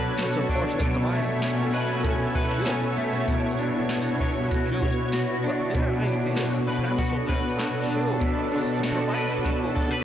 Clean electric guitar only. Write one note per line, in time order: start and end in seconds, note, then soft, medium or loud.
0.00 0.79 B2 medium
0.00 0.48 D4 soft
0.00 0.18 F#4 medium
0.00 1.15 B4 medium
0.19 0.87 F#4 medium
0.50 0.86 D4 medium
0.80 3.27 B2 medium
1.12 2.97 A3 medium
1.43 2.03 C#4 medium
1.74 2.34 B4 medium
2.04 2.65 C#4 medium
2.35 3.34 B4 medium
2.66 3.62 C#4 medium
2.97 3.59 A3 medium
3.28 5.73 B2 medium
3.59 5.43 D4 medium
3.90 4.51 F#4 medium
4.21 4.81 C#5 medium
4.51 5.13 F#4 medium
4.83 5.81 C#5 medium
5.13 6.36 F#4 medium
5.44 6.05 D4 medium
5.75 8.19 B2 medium
6.06 7.89 D4 medium
6.36 6.97 F#4 soft
6.67 7.28 B4 medium
6.98 7.58 F#4 medium
7.28 9.13 B4 medium
7.60 8.82 F#4 medium
7.90 8.51 D4 medium
8.20 10.03 B2 medium
8.52 10.03 D4 medium
8.83 9.43 F#4 medium
9.13 9.75 B4 medium
9.44 10.03 F#4 medium
9.75 9.91 A4 medium
9.91 10.03 B4 soft